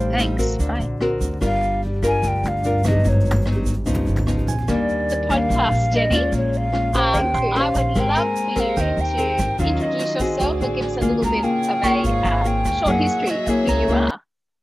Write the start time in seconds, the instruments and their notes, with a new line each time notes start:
Already playing: upright bass A1, nylon-string guitar A2 G3 C4 D#4, flute C5, tine electric piano F5
0.19 nylon-string guitar G3 C4 D#4, cross-stick, closed hi-hat, shaker
0.38 nylon-string guitar C4 F#4 A#4, kick, closed hi-hat, shaker
0.59 upright bass D2, nylon-string guitar D3, kick, closed hi-hat, shaker
0.79 upright bass A#1, closed hi-hat, shaker
1.01 nylon-string guitar C4 F#4 A#4, cross-stick, closed hi-hat
1.21 upright bass D2, kick, closed hi-hat, shaker
1.41 upright bass G1, nylon-string guitar G3 D4 F4 A#4, flute F5, kick, cross-stick, closed hi-hat, shaker
1.62 closed hi-hat, shaker
1.82 closed hi-hat
2.02 nylon-string guitar D4 F4 A#4, kick, cross-stick, closed hi-hat, shaker
2.07 flute G#5
2.22 upright bass D2, nylon-string guitar D3, kick, closed hi-hat, shaker
2.28 flute G5
2.43 upright bass D2, closed hi-hat, shaker
2.48 flute F5
2.64 nylon-string guitar D4 F4 A#4, closed hi-hat, shaker
2.84 upright bass G1, nylon-string guitar F#3 B3 D#4, flute D#5, cross-stick, closed hi-hat, shaker
3.05 upright bass G#1, nylon-string guitar G#2, kick, closed hi-hat, shaker
3.09 flute C#5
3.25 closed hi-hat, shaker
3.46 nylon-string guitar F#3 B3 D#4, cross-stick, closed hi-hat
3.66 kick, closed hi-hat, shaker
3.86 upright bass C#2, nylon-string guitar C#3 F3 B3 D#4, kick, closed hi-hat, shaker
4.07 upright bass G#1, closed hi-hat, shaker
4.26 nylon-string guitar F3 B3 D#4, cross-stick, closed hi-hat, shaker
4.47 upright bass A#1, tine electric piano G#5, closed hi-hat, shaker
4.68 upright bass D#2, nylon-string guitar D#3 G3 A#3 D4, flute D5, kick, cross-stick, closed hi-hat, shaker
4.89 closed hi-hat, shaker
5.09 closed hi-hat, shaker
5.29 nylon-string guitar G3 A#3 D4, kick, cross-stick, closed hi-hat, shaker
5.34 flute F5
5.50 upright bass A#1, nylon-string guitar A#2, kick, closed hi-hat, shaker
5.71 upright bass A#1, closed hi-hat, shaker
5.91 nylon-string guitar G3 A#3 D4, closed hi-hat
5.96 flute D#5
6.11 upright bass D#2, nylon-string guitar G#3 C#4 F4, cross-stick, closed hi-hat, shaker
6.16 flute D5
6.32 upright bass A#1, nylon-string guitar A#2, kick, closed hi-hat, shaker
6.37 flute C#5
6.53 closed hi-hat, shaker
6.57 flute F5
6.72 nylon-string guitar G#3 C#4 F4, cross-stick, closed hi-hat
6.94 nylon-string guitar C#4 G4 C5, kick, closed hi-hat, shaker
6.98 flute G5
7.14 upright bass D#2, nylon-string guitar D#3, kick, closed hi-hat, shaker
7.34 upright bass A#1, tine electric piano C6, closed hi-hat, shaker
7.55 nylon-string guitar C#4 G4 C5, cross-stick, closed hi-hat
7.59 flute F5
7.75 upright bass A#1, kick, closed hi-hat, shaker
7.95 upright bass G#1, nylon-string guitar G#3 C4 G4 A#4, string section A#3 A#4 C5, kick, cross-stick, closed hi-hat, shaker
8.00 flute G5
8.16 nylon-string guitar C4 A#4, tine electric piano A#5, closed hi-hat, shaker
8.20 flute G#5
8.36 closed hi-hat, shaker
8.55 nylon-string guitar C4 G4 A#4, kick, cross-stick, shaker
8.60 flute F5
8.77 upright bass D#2, nylon-string guitar D#3, tine electric piano G5, kick, closed hi-hat, shaker
8.81 flute D#5
8.97 upright bass D#2, closed hi-hat, shaker
9.01 flute G5
9.18 nylon-string guitar C4 G4 A#4, closed hi-hat, shaker
9.38 upright bass G#1, kick, cross-stick, shaker
9.59 upright bass D#2, nylon-string guitar D#3 F#3 C#4 F4, string section C#4 F4 D#5, flute F5, kick, closed hi-hat, shaker
9.79 flute D#5, closed hi-hat, shaker
9.99 cross-stick, closed hi-hat, shaker
10.19 nylon-string guitar C4 F#4 G#4, kick, closed hi-hat, shaker
10.39 upright bass D2, nylon-string guitar D3, string section C4 G#4 D5, tine electric piano F#4, kick, closed hi-hat, shaker
10.60 upright bass A1, nylon-string guitar C4 F#4 G#4, closed hi-hat, shaker
10.81 cross-stick, closed hi-hat
11.01 upright bass D2, nylon-string guitar A#3 F4 G#4, kick, shaker
11.22 upright bass C#2, nylon-string guitar C#3, string section A#3 F4 C#5, flute A#5, kick, cross-stick, closed hi-hat, shaker
11.42 nylon-string guitar A#3 F4 G#4, flute G5, closed hi-hat, shaker
11.63 closed hi-hat, shaker
11.83 nylon-string guitar A#3 F4 G#4, tine electric piano C#6, kick, cross-stick, shaker
12.04 upright bass G#1, nylon-string guitar G#2, flute F5, kick, closed hi-hat, shaker
12.24 upright bass G#1, closed hi-hat, shaker
12.44 nylon-string guitar A#3 F4 G#4, flute G5, closed hi-hat, shaker
12.65 upright bass D#2, kick, cross-stick, shaker
12.86 upright bass F#2, nylon-string guitar F#3 A#3 E4 G#4, string section A#3 F#4 G#4 E5, kick, closed hi-hat, shaker
12.90 flute F#5
13.06 closed hi-hat, shaker
13.27 flute D#5, cross-stick, closed hi-hat, shaker
13.47 nylon-string guitar A#3 E4 G#4, flute C#5, kick, shaker
13.67 upright bass C#2, nylon-string guitar C#3, tine electric piano A#5, kick, closed hi-hat, shaker
13.88 upright bass C#2, nylon-string guitar A#3 E4 G#4, closed hi-hat, shaker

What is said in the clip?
Thanks. Bye. The podcast, Jenny. Um, I would love for you to introduce yourself and give us a little bit of a uh, short history of who you are.